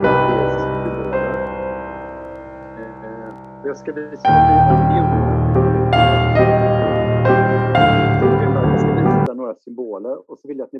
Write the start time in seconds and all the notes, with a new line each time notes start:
0.02 C2 G3 C4 D#4 B4
1.13 C5
4.25 D#1 D#2 G5
4.70 G3 C4 G4
5.12 D#1 D#2
5.55 G3 C4 G4
5.93 D#1 D#2 F5
6.35 G3 C4 G4 D#5
6.81 D#1 D#2
7.25 G3 C4 C5
7.29 G4
7.75 D1 D2 F5
8.21 G3 B3 G4
8.63 D1 D2
9.04 G3 B3 G4